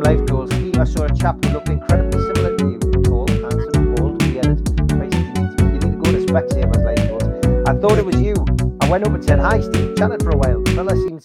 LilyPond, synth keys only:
\new Staff \with { instrumentName = "Synth keys" } { \time 4/4 \key fis \minor \tempo 4 = 130 << { r2. e''4 | r1 | r2. a''8 fis''8 | r1 |
r1 | r1 | } \\ { <fis b d' fis'>1 | <fis a cis' fis'>1 | <fis a d' fis'>2~ <fis a d' fis'>8 <fis a d' fis'>4. | <cis fis a fis'>2.~ <cis fis a fis'>8 <fis a cis' e'>8 |
<fis b d' fis'>2.~ <fis b d' fis'>8 <fis b d' fis'>8 | <fis a cis' fis'>1 | } >> }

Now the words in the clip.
Life Goals. Steve, I saw a chap who looked incredibly similar to you. Tall, handsome, bald, bearded. Christ, you need to you need to go to Specsavers Life Goals. I thought it was you. I went up and said, Hi, Steve, chatted for a while. The fella seemed